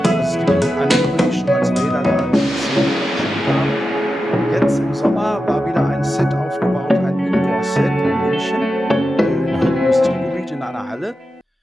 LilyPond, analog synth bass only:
\new Staff \with { instrumentName = "Analog synth bass" } { \clef bass \time 4/4 \key cis \minor \tempo 4 = 105 e,,8. e,,8. fis,,8 b,,8. b,,8 r16 a,,16 r16 | cis,8. cis,16 r8 gis,,8 cis,8 r4 b,,8 | cis,8. b,,8. cis,8 cis,8. cis,8 r16 b,,16 r16 | fis,,8. fis,,16 r8 cis,8 fis,,8 r4 fis,,8 |
e,,8. e,,8. fis,,8 r2 | }